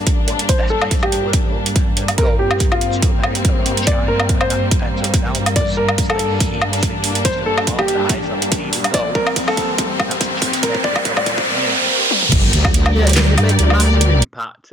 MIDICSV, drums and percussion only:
0, 0, Header, 1, 2, 480
1, 0, Start_track
1, 0, Key_signature, -2, "minor"
1, 0, Tempo, 422535
1, 556, Time_signature, 4, 2, 24, 8
1, 16193, End_track
2, 0, Start_track
2, 0, Title_t, "Drums"
2, 75, Note_on_c, 9, 42, 80
2, 76, Note_on_c, 9, 36, 95
2, 188, Note_off_c, 9, 42, 0
2, 189, Note_off_c, 9, 36, 0
2, 315, Note_on_c, 9, 42, 50
2, 429, Note_off_c, 9, 42, 0
2, 446, Note_on_c, 9, 42, 53
2, 555, Note_off_c, 9, 42, 0
2, 555, Note_on_c, 9, 42, 78
2, 556, Note_on_c, 9, 36, 92
2, 669, Note_off_c, 9, 36, 0
2, 669, Note_off_c, 9, 42, 0
2, 926, Note_on_c, 9, 77, 71
2, 1035, Note_on_c, 9, 42, 78
2, 1036, Note_on_c, 9, 36, 93
2, 1040, Note_off_c, 9, 77, 0
2, 1149, Note_off_c, 9, 36, 0
2, 1149, Note_off_c, 9, 42, 0
2, 1167, Note_on_c, 9, 77, 72
2, 1276, Note_on_c, 9, 42, 51
2, 1280, Note_off_c, 9, 77, 0
2, 1389, Note_off_c, 9, 42, 0
2, 1515, Note_on_c, 9, 42, 79
2, 1516, Note_on_c, 9, 36, 96
2, 1629, Note_off_c, 9, 36, 0
2, 1629, Note_off_c, 9, 42, 0
2, 1887, Note_on_c, 9, 42, 52
2, 1996, Note_off_c, 9, 42, 0
2, 1996, Note_on_c, 9, 36, 98
2, 1996, Note_on_c, 9, 42, 74
2, 2109, Note_off_c, 9, 36, 0
2, 2109, Note_off_c, 9, 42, 0
2, 2235, Note_on_c, 9, 42, 52
2, 2349, Note_off_c, 9, 42, 0
2, 2367, Note_on_c, 9, 42, 54
2, 2367, Note_on_c, 9, 77, 49
2, 2476, Note_off_c, 9, 42, 0
2, 2476, Note_on_c, 9, 36, 96
2, 2476, Note_on_c, 9, 42, 79
2, 2480, Note_off_c, 9, 77, 0
2, 2589, Note_off_c, 9, 36, 0
2, 2589, Note_off_c, 9, 42, 0
2, 2847, Note_on_c, 9, 77, 73
2, 2956, Note_on_c, 9, 36, 94
2, 2956, Note_on_c, 9, 42, 75
2, 2961, Note_off_c, 9, 77, 0
2, 3069, Note_off_c, 9, 36, 0
2, 3069, Note_off_c, 9, 42, 0
2, 3087, Note_on_c, 9, 77, 74
2, 3195, Note_on_c, 9, 42, 49
2, 3200, Note_off_c, 9, 77, 0
2, 3309, Note_off_c, 9, 42, 0
2, 3435, Note_on_c, 9, 42, 74
2, 3436, Note_on_c, 9, 36, 95
2, 3549, Note_off_c, 9, 36, 0
2, 3549, Note_off_c, 9, 42, 0
2, 3675, Note_on_c, 9, 77, 72
2, 3789, Note_off_c, 9, 77, 0
2, 3806, Note_on_c, 9, 42, 49
2, 3915, Note_off_c, 9, 42, 0
2, 3915, Note_on_c, 9, 42, 74
2, 3916, Note_on_c, 9, 36, 101
2, 4029, Note_off_c, 9, 36, 0
2, 4029, Note_off_c, 9, 42, 0
2, 4155, Note_on_c, 9, 42, 49
2, 4269, Note_off_c, 9, 42, 0
2, 4286, Note_on_c, 9, 42, 51
2, 4395, Note_off_c, 9, 42, 0
2, 4395, Note_on_c, 9, 42, 76
2, 4396, Note_on_c, 9, 36, 93
2, 4509, Note_off_c, 9, 36, 0
2, 4509, Note_off_c, 9, 42, 0
2, 4766, Note_on_c, 9, 77, 77
2, 4875, Note_on_c, 9, 42, 74
2, 4876, Note_on_c, 9, 36, 96
2, 4880, Note_off_c, 9, 77, 0
2, 4989, Note_off_c, 9, 36, 0
2, 4989, Note_off_c, 9, 42, 0
2, 5006, Note_on_c, 9, 77, 80
2, 5115, Note_on_c, 9, 42, 50
2, 5120, Note_off_c, 9, 77, 0
2, 5229, Note_off_c, 9, 42, 0
2, 5355, Note_on_c, 9, 42, 74
2, 5356, Note_on_c, 9, 36, 96
2, 5469, Note_off_c, 9, 36, 0
2, 5469, Note_off_c, 9, 42, 0
2, 5726, Note_on_c, 9, 42, 48
2, 5835, Note_off_c, 9, 42, 0
2, 5835, Note_on_c, 9, 36, 95
2, 5835, Note_on_c, 9, 42, 74
2, 5949, Note_off_c, 9, 36, 0
2, 5949, Note_off_c, 9, 42, 0
2, 6075, Note_on_c, 9, 42, 47
2, 6188, Note_off_c, 9, 42, 0
2, 6206, Note_on_c, 9, 42, 50
2, 6206, Note_on_c, 9, 77, 52
2, 6315, Note_off_c, 9, 42, 0
2, 6315, Note_on_c, 9, 36, 98
2, 6315, Note_on_c, 9, 42, 75
2, 6320, Note_off_c, 9, 77, 0
2, 6428, Note_off_c, 9, 42, 0
2, 6429, Note_off_c, 9, 36, 0
2, 6686, Note_on_c, 9, 77, 82
2, 6794, Note_on_c, 9, 42, 75
2, 6795, Note_on_c, 9, 36, 106
2, 6799, Note_off_c, 9, 77, 0
2, 6908, Note_off_c, 9, 42, 0
2, 6909, Note_off_c, 9, 36, 0
2, 6926, Note_on_c, 9, 77, 82
2, 7035, Note_on_c, 9, 42, 50
2, 7039, Note_off_c, 9, 77, 0
2, 7149, Note_off_c, 9, 42, 0
2, 7275, Note_on_c, 9, 36, 104
2, 7275, Note_on_c, 9, 42, 77
2, 7389, Note_off_c, 9, 36, 0
2, 7389, Note_off_c, 9, 42, 0
2, 7515, Note_on_c, 9, 77, 82
2, 7629, Note_off_c, 9, 77, 0
2, 7646, Note_on_c, 9, 42, 49
2, 7755, Note_off_c, 9, 42, 0
2, 7755, Note_on_c, 9, 36, 108
2, 7755, Note_on_c, 9, 42, 75
2, 7869, Note_off_c, 9, 36, 0
2, 7869, Note_off_c, 9, 42, 0
2, 7994, Note_on_c, 9, 46, 92
2, 8108, Note_off_c, 9, 46, 0
2, 8126, Note_on_c, 9, 42, 51
2, 8235, Note_off_c, 9, 42, 0
2, 8235, Note_on_c, 9, 36, 102
2, 8235, Note_on_c, 9, 42, 78
2, 8348, Note_off_c, 9, 42, 0
2, 8349, Note_off_c, 9, 36, 0
2, 8606, Note_on_c, 9, 77, 78
2, 8715, Note_on_c, 9, 36, 106
2, 8715, Note_on_c, 9, 42, 77
2, 8720, Note_off_c, 9, 77, 0
2, 8828, Note_off_c, 9, 42, 0
2, 8829, Note_off_c, 9, 36, 0
2, 8846, Note_on_c, 9, 77, 82
2, 8954, Note_on_c, 9, 42, 51
2, 8959, Note_off_c, 9, 77, 0
2, 9068, Note_off_c, 9, 42, 0
2, 9195, Note_on_c, 9, 36, 105
2, 9195, Note_on_c, 9, 42, 78
2, 9308, Note_off_c, 9, 42, 0
2, 9309, Note_off_c, 9, 36, 0
2, 9566, Note_on_c, 9, 42, 52
2, 9675, Note_off_c, 9, 42, 0
2, 9675, Note_on_c, 9, 36, 107
2, 9675, Note_on_c, 9, 42, 77
2, 9788, Note_off_c, 9, 42, 0
2, 9789, Note_off_c, 9, 36, 0
2, 9915, Note_on_c, 9, 46, 94
2, 10028, Note_off_c, 9, 46, 0
2, 10046, Note_on_c, 9, 42, 53
2, 10046, Note_on_c, 9, 77, 57
2, 10155, Note_off_c, 9, 42, 0
2, 10155, Note_on_c, 9, 36, 101
2, 10155, Note_on_c, 9, 42, 84
2, 10160, Note_off_c, 9, 77, 0
2, 10268, Note_off_c, 9, 42, 0
2, 10269, Note_off_c, 9, 36, 0
2, 10396, Note_on_c, 9, 36, 107
2, 10509, Note_off_c, 9, 36, 0
2, 10526, Note_on_c, 9, 77, 77
2, 10635, Note_on_c, 9, 42, 82
2, 10636, Note_on_c, 9, 36, 104
2, 10640, Note_off_c, 9, 77, 0
2, 10749, Note_off_c, 9, 36, 0
2, 10749, Note_off_c, 9, 42, 0
2, 10766, Note_on_c, 9, 77, 81
2, 10875, Note_on_c, 9, 42, 56
2, 10876, Note_on_c, 9, 36, 106
2, 10880, Note_off_c, 9, 77, 0
2, 10989, Note_off_c, 9, 36, 0
2, 10989, Note_off_c, 9, 42, 0
2, 11115, Note_on_c, 9, 42, 81
2, 11116, Note_on_c, 9, 36, 102
2, 11228, Note_off_c, 9, 42, 0
2, 11229, Note_off_c, 9, 36, 0
2, 11355, Note_on_c, 9, 77, 79
2, 11356, Note_on_c, 9, 36, 106
2, 11469, Note_off_c, 9, 36, 0
2, 11469, Note_off_c, 9, 77, 0
2, 11486, Note_on_c, 9, 42, 56
2, 11595, Note_off_c, 9, 42, 0
2, 11595, Note_on_c, 9, 42, 81
2, 11596, Note_on_c, 9, 36, 108
2, 11709, Note_off_c, 9, 36, 0
2, 11709, Note_off_c, 9, 42, 0
2, 11835, Note_on_c, 9, 46, 95
2, 11836, Note_on_c, 9, 36, 97
2, 11949, Note_off_c, 9, 36, 0
2, 11949, Note_off_c, 9, 46, 0
2, 11967, Note_on_c, 9, 42, 54
2, 12075, Note_off_c, 9, 42, 0
2, 12075, Note_on_c, 9, 42, 87
2, 12076, Note_on_c, 9, 36, 105
2, 12189, Note_off_c, 9, 36, 0
2, 12189, Note_off_c, 9, 42, 0
2, 12207, Note_on_c, 9, 36, 91
2, 12315, Note_off_c, 9, 36, 0
2, 12315, Note_on_c, 9, 36, 109
2, 12429, Note_off_c, 9, 36, 0
2, 12447, Note_on_c, 9, 36, 93
2, 12447, Note_on_c, 9, 77, 76
2, 12555, Note_on_c, 9, 42, 85
2, 12556, Note_off_c, 9, 36, 0
2, 12556, Note_on_c, 9, 36, 109
2, 12560, Note_off_c, 9, 77, 0
2, 12669, Note_off_c, 9, 36, 0
2, 12669, Note_off_c, 9, 42, 0
2, 12687, Note_on_c, 9, 36, 90
2, 12687, Note_on_c, 9, 77, 80
2, 12795, Note_on_c, 9, 42, 56
2, 12796, Note_off_c, 9, 36, 0
2, 12796, Note_on_c, 9, 36, 105
2, 12801, Note_off_c, 9, 77, 0
2, 12909, Note_off_c, 9, 36, 0
2, 12909, Note_off_c, 9, 42, 0
2, 12927, Note_on_c, 9, 36, 96
2, 13040, Note_off_c, 9, 36, 0
2, 13755, Note_on_c, 9, 48, 62
2, 13869, Note_off_c, 9, 48, 0
2, 13886, Note_on_c, 9, 47, 74
2, 13995, Note_on_c, 9, 42, 86
2, 13995, Note_on_c, 9, 49, 109
2, 13996, Note_on_c, 9, 36, 116
2, 14000, Note_off_c, 9, 47, 0
2, 14109, Note_off_c, 9, 36, 0
2, 14109, Note_off_c, 9, 42, 0
2, 14109, Note_off_c, 9, 49, 0
2, 14235, Note_on_c, 9, 42, 57
2, 14349, Note_off_c, 9, 42, 0
2, 14367, Note_on_c, 9, 36, 108
2, 14367, Note_on_c, 9, 77, 74
2, 14475, Note_on_c, 9, 42, 85
2, 14480, Note_off_c, 9, 36, 0
2, 14480, Note_off_c, 9, 77, 0
2, 14589, Note_off_c, 9, 42, 0
2, 14606, Note_on_c, 9, 77, 76
2, 14720, Note_off_c, 9, 77, 0
2, 14846, Note_on_c, 9, 42, 52
2, 14875, Note_off_c, 9, 42, 0
2, 14875, Note_on_c, 9, 42, 67
2, 14919, Note_off_c, 9, 42, 0
2, 14919, Note_on_c, 9, 42, 87
2, 14955, Note_off_c, 9, 42, 0
2, 14955, Note_on_c, 9, 38, 124
2, 14955, Note_on_c, 9, 39, 94
2, 14955, Note_on_c, 9, 42, 84
2, 15069, Note_off_c, 9, 38, 0
2, 15069, Note_off_c, 9, 39, 0
2, 15069, Note_off_c, 9, 42, 0
2, 15195, Note_on_c, 9, 42, 53
2, 15195, Note_on_c, 9, 77, 75
2, 15309, Note_off_c, 9, 42, 0
2, 15309, Note_off_c, 9, 77, 0
2, 15326, Note_on_c, 9, 42, 39
2, 15435, Note_off_c, 9, 42, 0
2, 15435, Note_on_c, 9, 42, 81
2, 15549, Note_off_c, 9, 42, 0
2, 15567, Note_on_c, 9, 77, 58
2, 15675, Note_on_c, 9, 46, 90
2, 15680, Note_off_c, 9, 77, 0
2, 15789, Note_off_c, 9, 46, 0
2, 15915, Note_on_c, 9, 42, 84
2, 16029, Note_off_c, 9, 42, 0
2, 16155, Note_on_c, 9, 42, 56
2, 16193, Note_off_c, 9, 42, 0
2, 16193, End_track
0, 0, End_of_file